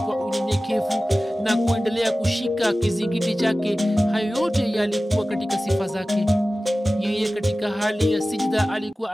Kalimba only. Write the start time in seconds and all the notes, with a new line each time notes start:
Already playing: C4 G#5
0.02 G5
0.11 G#5
0.21 A#5
0.31 G#5
0.41 G5
0.51 C5 G#5
0.61 G5
0.72 F5
0.81 D#5
0.92 F5
1.01 D#5
1.11 C5 C#5
1.21 C5
1.30 D#5
1.40 C#5
1.49 C5
1.58 A#4
1.67 A#3 G5
2.05 D#5
2.24 A#3 C#5
2.62 A#4
2.82 F3
3.02 A#4
3.21 F4
3.40 F4
3.59 D#5
3.97 G#3 F5
4.35 C#5
4.56 G#3 C5
4.93 G#4
5.13 C4
5.32 F5
5.51 C5
5.70 C5
5.89 A#5
6.28 G#3 F5
6.66 C#5
6.85 G#3 C5
7.24 G#4
7.43 G#4
7.63 C#5
7.81 G#4
8.00 G#4
8.20 G5
8.58 C4 G#5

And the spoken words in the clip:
kwa unyenyekevu na kuendelea kushika kizingiti chake. Hayo yote yalikuwa katika sifa zake. Yeye katika hali ya sijda alikuwa